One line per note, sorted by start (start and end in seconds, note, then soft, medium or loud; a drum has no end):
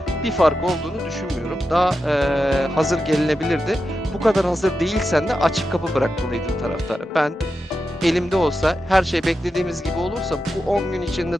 0.00 0.06 E3 medium
0.00 0.07 G3 soft
0.00 0.07 B3 medium
0.00 2.51 F#4 medium
0.00 0.08 G4 medium
0.00 2.54 D5 medium
0.00 0.06 E5 loud
0.06 0.33 E1 loud
0.06 2.47 E3 medium
0.06 0.35 G3 medium
0.06 2.48 B3 medium
0.06 0.37 E4 loud
0.06 0.30 G4 medium
0.06 0.31 E5 medium
0.06 kick loud
0.06 closed hi-hat medium
0.29 0.37 F#5 medium
0.37 0.63 E1 loud
0.37 0.67 D4 medium
0.37 0.96 G4 medium
0.37 0.95 E5 loud
0.37 closed hi-hat medium
0.68 1.00 E1 medium
0.68 0.83 E4 medium
0.68 snare loud
0.68 clap medium
0.68 closed hi-hat medium
0.98 1.24 G1 medium
0.98 2.17 D4 medium
0.98 2.19 B4 medium
0.98 closed hi-hat medium
1.15 1.29 D4 medium
1.30 1.55 E1 loud
1.30 kick loud
1.30 closed hi-hat medium
1.45 1.59 E4 medium
1.60 1.85 E1 medium
1.60 kick loud
1.60 closed hi-hat medium
1.75 1.90 D4 medium
1.90 2.16 B1 loud
1.90 snare loud
1.90 clap medium
1.90 closed hi-hat medium
2.21 2.46 F1 medium
2.21 2.50 D4 medium
2.21 2.35 E4 medium
2.21 2.52 B4 medium
2.21 kick medium
2.21 closed hi-hat medium
2.51 2.77 F#1 loud
2.51 3.39 A3 soft
2.51 3.40 C4 medium
2.51 2.80 E4 loud
2.51 2.74 F#4 medium
2.51 2.76 C5 medium
2.51 kick loud
2.51 closed hi-hat loud
2.73 2.81 F#5 medium
2.82 3.07 F#1 loud
2.82 3.11 D4 medium
2.82 3.40 G4 medium
2.82 3.39 E5 loud
2.82 closed hi-hat medium
2.99 closed hi-hat medium
3.12 3.38 F#1 loud
3.12 3.27 E4 medium
3.12 snare loud
3.12 clap medium
3.12 closed hi-hat medium
3.43 3.68 A1 medium
3.43 4.31 A4 medium
3.43 4.31 F#5 loud
3.43 clap medium
3.43 closed hi-hat medium
3.58 3.73 D4 medium
3.58 closed hi-hat medium
3.73 3.99 F#1 loud
3.73 4.01 F#3 medium
3.73 4.01 A3 soft
3.73 4.02 C4 medium
3.73 kick loud
3.73 closed hi-hat medium
3.89 4.04 E4 medium
4.05 4.30 F#1 loud
4.05 kick loud
4.05 closed hi-hat medium
4.20 4.34 D4 medium
4.20 snare soft
4.35 4.60 C2 medium
4.35 snare medium
4.35 clap medium
4.35 closed hi-hat medium
4.64 4.90 F1 medium
4.64 4.80 E4 medium
4.64 4.94 F#4 medium
4.64 4.96 D5 loud
4.64 closed hi-hat medium
4.93 5.21 F#1 loud
4.93 5.83 F#3 medium
4.93 5.83 A3 soft
4.93 5.83 C4 medium
4.93 5.25 E4 loud
4.93 5.38 A4 medium
4.93 5.42 E5 loud
4.93 kick loud
4.93 closed hi-hat medium
5.26 5.52 F#1 loud
5.26 5.55 D4 medium
5.26 closed hi-hat medium
5.40 5.85 F#4 medium
5.40 5.88 D5 loud
5.40 closed hi-hat medium
5.57 5.82 F#1 loud
5.57 5.71 E4 medium
5.57 snare loud
5.57 clap medium
5.57 closed hi-hat medium
5.86 6.13 A1 medium
5.86 6.16 E4 medium
5.86 6.18 C5 medium
5.86 clap medium
5.86 closed hi-hat medium
6.03 6.18 D4 medium
6.17 6.43 F#1 medium
6.17 6.47 F#4 medium
6.17 6.49 B4 medium
6.17 kick loud
6.17 closed hi-hat medium
6.33 6.48 E4 medium
6.48 6.74 F#1 loud
6.48 6.76 F#3 soft
6.48 6.76 A3 soft
6.48 7.06 C4 medium
6.48 7.06 A4 medium
6.48 kick loud
6.48 closed hi-hat medium
6.65 6.79 D4 medium
6.79 kick loud
6.79 crash medium
7.10 7.39 C4 medium
7.10 7.41 A4 medium
7.40 7.66 E1 loud
7.40 7.48 E4 medium
7.40 7.47 B4 medium
7.40 kick loud
7.40 crash medium
7.70 7.96 E1 loud
7.70 8.59 E3 medium
7.70 8.59 G3 medium
7.70 8.59 B3 medium
7.70 8.29 F#4 medium
7.70 8.34 D5 loud
7.70 closed hi-hat medium
7.87 closed hi-hat medium
8.02 8.27 E1 loud
8.02 snare loud
8.02 clap medium
8.02 closed hi-hat medium
8.31 8.65 G1 medium
8.31 9.20 G4 medium
8.31 9.19 E5 medium
8.31 clap medium
8.31 closed hi-hat medium
8.63 8.88 E1 loud
8.63 kick medium
8.63 closed hi-hat medium
8.94 9.18 E1 loud
8.94 kick loud
8.94 closed hi-hat medium
9.09 snare soft
9.24 9.49 B1 loud
9.24 snare loud
9.24 clap medium
9.24 closed hi-hat medium
9.55 9.80 D#1 medium
9.55 9.83 F#4 medium
9.55 9.86 D5 medium
9.55 closed hi-hat medium
9.85 10.10 E1 loud
9.85 10.72 E3 medium
9.85 10.73 G3 medium
9.85 10.73 B3 medium
9.85 10.14 G4 medium
9.85 10.14 E5 medium
9.85 kick loud
9.85 closed hi-hat loud
10.16 10.41 E1 loud
10.16 10.73 G4 medium
10.16 10.79 E5 medium
10.16 closed hi-hat medium
10.32 closed hi-hat medium
10.46 10.77 E1 medium
10.46 snare loud
10.46 clap medium
10.46 closed hi-hat medium
10.76 11.01 G1 medium
10.76 11.36 D4 medium
10.76 11.36 B4 loud
10.76 closed hi-hat medium
11.07 11.33 E1 loud
11.07 11.34 E3 medium
11.07 11.35 G3 soft
11.07 11.35 B3 medium
11.07 kick loud
11.07 closed hi-hat loud